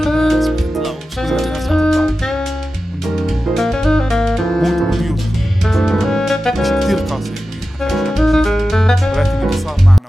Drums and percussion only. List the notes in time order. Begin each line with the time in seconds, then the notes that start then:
0.03 ride
0.30 hi-hat pedal, ride
0.46 ride
0.58 ride
0.85 hi-hat pedal, ride
1.01 ride
1.12 ride
1.38 hi-hat pedal, ride
1.55 ride
1.93 hi-hat pedal, ride
2.08 ride
2.19 ride
2.46 hi-hat pedal, ride
2.63 ride
2.74 ride
3.02 hi-hat pedal, ride
3.18 ride
3.28 ride
3.56 hi-hat pedal, ride
3.72 ride
3.83 ride
4.10 hi-hat pedal, ride
4.27 ride
4.37 ride
4.64 snare, hi-hat pedal
4.91 snare
5.07 floor tom
5.18 snare, hi-hat pedal
5.34 kick, crash
5.61 kick, ride
5.72 hi-hat pedal
5.88 ride
6.00 ride
6.27 hi-hat pedal, ride
6.44 ride
6.55 ride
6.81 hi-hat pedal, ride
6.98 ride
7.09 ride
7.25 ride
7.36 hi-hat pedal, ride
7.52 ride
7.62 ride
7.89 hi-hat pedal, ride
8.05 ride
8.16 ride
8.33 kick
8.44 hi-hat pedal, ride
8.59 ride
8.70 ride
8.97 hi-hat pedal, ride
9.14 ride
9.25 ride
9.52 hi-hat pedal, ride
9.68 ride
9.79 ride